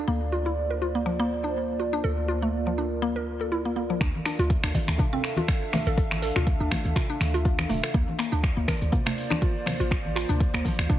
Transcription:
Already playing: D5
0.07 D2 A#3 F4 C5
0.32 F4
0.46 E4
0.70 A#4
0.82 F4
0.95 A#3
1.06 F3
1.20 A#3
1.44 D4
1.80 F4
1.93 D4
2.04 D2 A4 A#4
2.28 F4
2.42 A3
2.67 F3
2.78 D4
3.02 A#3
3.16 A#4
3.41 A4
3.52 E4
3.65 A#3
3.76 A#3
3.90 F3
4.01 D2 D4 A4 E5 F5, finger snap, kick, closed hi-hat, shaker
4.15 high conga, shaker
4.26 D4, finger snap, open hi-hat, shaker
4.39 D2 F4, closed hi-hat, shaker
4.50 kick, closed hi-hat, shaker
4.63 D2 D4, finger snap, shaker
4.75 D5, kick, open hi-hat, high conga, shaker
4.87 D2, finger snap, closed hi-hat, high conga, shaker
4.98 D4, kick, closed hi-hat, low conga, shaker
5.13 C4, low conga, shaker
5.24 finger snap, open hi-hat, shaker
5.36 F4, closed hi-hat, high conga, shaker
5.48 A4, finger snap, kick, closed hi-hat, shaker
5.62 shaker
5.72 A3, finger snap, open hi-hat, high conga, low conga, shaker
5.87 A1 A4, closed hi-hat, shaker
5.98 A4, kick, closed hi-hat, shaker
6.11 finger snap, high conga, shaker
6.22 A4, open hi-hat, shaker
6.36 D2 F4, finger snap, closed hi-hat, low conga, shaker
6.47 kick, closed hi-hat, shaker
6.60 D2 D4, shaker
6.71 A3, finger snap, kick, open hi-hat, high conga, shaker
6.84 D2, closed hi-hat, high conga, shaker
6.96 F4, finger snap, kick, closed hi-hat, low conga, shaker
7.10 D4, shaker
7.20 D2, finger snap, open hi-hat, high conga, shaker
7.34 F4, closed hi-hat, shaker
7.45 F4, kick, closed hi-hat, shaker
7.59 finger snap, high conga, shaker
7.69 D1 A3, open hi-hat, low conga, shaker
7.83 A4, finger snap, closed hi-hat, shaker
7.94 D2 A#3 F4 C5 D5, kick, closed hi-hat, shaker
8.07 high conga, shaker
8.19 A#3, finger snap, open hi-hat, shaker
8.32 D2 D4, closed hi-hat, shaker
8.43 finger snap, kick, closed hi-hat, shaker
8.57 D2 A#3, shaker
8.68 A#4, finger snap, kick, open hi-hat, high conga, shaker
8.82 D2, closed hi-hat, high conga, shaker
8.92 A#3, kick, closed hi-hat, low conga, shaker
9.06 A3, finger snap, low conga, shaker
9.18 open hi-hat, shaker
9.30 D4, finger snap, closed hi-hat, high conga, shaker
9.42 F4, kick, closed hi-hat, shaker
9.56 shaker
9.66 F3, finger snap, open hi-hat, high conga, low conga, shaker
9.80 A1 F4, closed hi-hat, shaker
9.91 F4, finger snap, kick, closed hi-hat, shaker
10.05 high conga, shaker
10.16 F4, finger snap, open hi-hat, shaker
10.29 D2 D4, closed hi-hat, low conga, shaker
10.40 kick, closed hi-hat, shaker
10.54 D2 A#3, finger snap, shaker
10.65 F3, kick, open hi-hat, high conga, shaker
10.79 D2, finger snap, closed hi-hat, high conga, shaker
10.89 D4, kick, closed hi-hat, low conga, shaker

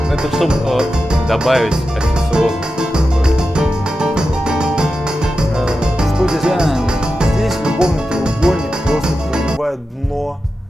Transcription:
Already playing: D2 D3 C4 D4 F4 A4 C5 F5
0.04 pandeiro
0.18 D4 A4 C5 F5, pandeiro
0.32 C4 D4 F4 A4 C5 F5, pandeiro
0.48 A1 A2, pandeiro
0.66 A4 C5 F5, pandeiro
0.79 C4 F4 A4, pandeiro
0.93 D2 A4 C5 F5, pandeiro
1.10 D2 D3 A#3 D4 F4 A#4 D5 F5, pandeiro
1.27 pandeiro
1.41 D4 A#4 D5 F5, pandeiro
1.54 A#3 D4 F4 A#4 D5 F5, pandeiro
1.71 C2 D3, pandeiro
1.88 A#4 D5 F5, pandeiro
2.01 A#3 D4 F4 A#4 D5 F5, pandeiro
2.16 A#4 D5 F5, pandeiro
2.33 F2 F3 C4 E4 A4 C5 F5, pandeiro
2.49 pandeiro
2.62 E4 A4 C5 F5, pandeiro
2.77 C4 E4 A4 C5 F5, pandeiro
2.94 C2 C3, pandeiro
3.10 A4 C5 F5, pandeiro
3.24 C4 E4 A4, pandeiro
3.38 F2 A4 C5 F5, pandeiro
3.55 G2 G3 A#3 D4 A4 D5 G5 A#5, pandeiro
3.72 pandeiro
3.86 A4 D5 G5 A#5, pandeiro
4.00 A#3 D4 A4 D5 G5 A#5, pandeiro
4.16 E2 D3, pandeiro
4.33 D5 G5 A#5, pandeiro
4.45 A#3 D4 A4 D5 G5, pandeiro
4.49 A#5
4.60 D5 G5 A#5, pandeiro
4.77 D2 D3 C4 D4 F4 A4 C5 F5, pandeiro
4.93 pandeiro
5.07 D4 A4 C5 F5, pandeiro
5.21 C4 D4 F4 A4 C5 F5, pandeiro
5.37 A1 A2, pandeiro
5.54 A4 C5 F5, pandeiro
5.67 C4 F4 A4, pandeiro
5.82 A1 A4 C5 F5, pandeiro
5.98 G1 G2 E3 B3 D4 G4 B4 E5, pandeiro
6.15 pandeiro
6.28 D4 G4 B4 E5, pandeiro
6.42 E3 B3 D4 G4 B4 E5, pandeiro
6.59 G1 D3, pandeiro
6.75 G4 B4 E5, pandeiro
6.89 E3 B3 D4 G4 B4 E5, pandeiro
7.02 G4 B4 E5, pandeiro
7.20 A1 A2 E3 A3 C#4 E4 A4 C#5 E5, pandeiro
7.37 pandeiro
7.50 E4 A4 C#5 E5, pandeiro
7.64 E3 A3 C#4 E4 A4 C#5 E5, pandeiro
7.81 E2 E3, pandeiro
7.98 A4 C#5 E5, pandeiro
8.10 E3 A3 C#4, pandeiro
8.25 A1 A4 C#5 E5, pandeiro
8.41 E2 A2 E3 A3 C#4 E4 A4 C#5 E5, pandeiro
8.59 pandeiro
8.72 E4 A4 C#5 E5, pandeiro
8.86 E3 A3 C#4 E4 A4 C#5 E5, pandeiro
9.03 C#2 E3, pandeiro
9.19 A4 C#5 E5, pandeiro
9.33 E3 A3 C#4 E4 A4 C#5 E5, pandeiro
9.48 A4 C#5 E5, pandeiro

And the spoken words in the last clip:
Это чтобы э, добавить официозности какой-то. Ну, да. Вот. Э, что здесь да. происходит? Здесь любовный треугольник просто пробивает дно